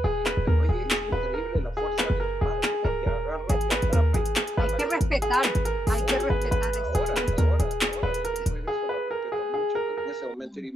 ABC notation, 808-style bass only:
X:1
M:4/4
L:1/16
Q:1/4=139
K:D#phr
V:1 name="808-style bass" clef=bass
D,,,3 D,,, D,,2 D,,,3 E,,, D,,,4 D,,,2- | D,,,3 F,,,3 D,,,2 z2 C,,,2 D,,,3 F,,, | G,,,3 G,,, D,,2 G,,,2 z2 G,,,2 z2 G,,,2- | G,,, z2 G,,,2 F,,, G,,,4 G,,,2 G,,,3 D,, |
D,,,3 D,,, D,,2 D,,,3 E,,, D,,,4 D,,,2 | z16 |]